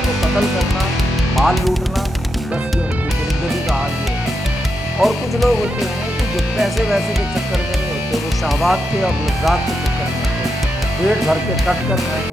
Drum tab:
CC |x-x-x-x-x-x-----|----------------|x---------------|----------------|
HH |----------------|o---o-----------|----o---o---o---|o---o---o---o---|
SD |----o-----------|----o---o-------|----o-------o---|----o-------o---|
T1 |----------------|----------o-----|----------------|----------------|
T2 |----------------|------------o---|----------------|----------------|
FT |----------------|--------------o-|----------------|----------------|
BD |o-o---ooo-o-o-o-|ooooooooo---o---|o-o---o---o---o-|o-------o-------|

CC |----------------|----------------|----------------|----------------|
HH |o---o---o---o---|o---o---o-------|o---o---o---o---|o---o---o---o---|
SD |----o-------o---|----o-----------|----o-------o---|----o-------o---|
T1 |----------------|------------o---|----------------|----------------|
T2 |----------------|----------------|----------------|----------------|
FT |----------------|--------------o-|----------------|----------------|
BD |o-o---o---o---o-|o-----o-o-------|o-o---o---o---o-|o-------o-------|